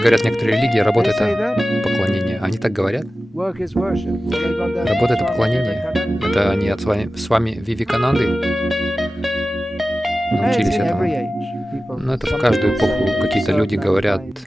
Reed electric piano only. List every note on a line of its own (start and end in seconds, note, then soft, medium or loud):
0.00 1.53 A#2 medium
0.00 1.54 G#3 medium
0.00 1.54 C4 medium
0.00 1.54 C#4 medium
0.00 1.54 F4 medium
1.56 3.71 A#2 medium
1.56 3.71 G#3 soft
1.56 3.72 A#3 medium
1.56 3.72 C#4 medium
1.56 3.72 F4 medium
3.75 5.90 D#2 medium
3.75 5.90 F#3 medium
3.75 5.90 A#3 medium
3.75 5.91 C#4 medium
3.75 5.91 F4 medium
5.94 8.08 D#2 medium
5.94 8.09 F#3 medium
5.94 8.09 A#3 medium
5.94 8.09 C#4 medium
5.94 8.09 F4 medium
8.12 10.27 D#2 medium
8.12 10.27 F#3 soft
8.12 10.27 A#3 medium
8.12 10.28 C#4 medium
8.12 10.28 F4 medium
10.31 12.46 A#2 medium
10.31 12.46 G#3 medium
10.31 12.46 C4 soft
10.31 12.46 C#4 medium
10.31 12.47 F4 medium
12.49 14.32 F2 medium
12.49 14.32 A3 medium
12.49 14.32 C4 medium
12.49 14.32 D#4 medium
12.49 14.32 F#4 medium